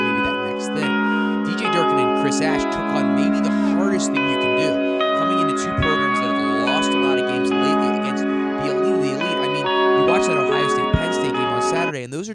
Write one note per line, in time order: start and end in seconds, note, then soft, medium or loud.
0.00 4.12 B1 medium
0.00 11.92 G#3 medium
0.00 11.92 C#4 medium
0.00 11.92 F#4 medium
0.00 0.82 B4 medium
0.70 11.92 D#5 medium
0.83 1.64 A#4 medium
1.65 2.51 G#4 medium
2.51 3.71 E4 medium
4.16 9.16 B1 medium
4.16 5.02 B4 loud
5.01 5.79 D#5 loud
5.82 6.69 C#5 medium
6.67 7.54 B4 medium
7.51 8.74 G#4 medium
9.21 11.92 B1 medium
9.21 9.65 B4 medium
9.64 10.44 F#4 soft
9.64 10.08 C#5 medium
9.64 11.92 A#5 soft
10.07 11.92 B3 soft
10.07 10.51 D#5 medium
10.49 11.92 G#4 medium
10.49 10.93 C#5 medium
10.94 11.35 A#4 medium
11.34 11.76 G#4 medium
11.76 11.92 B4 medium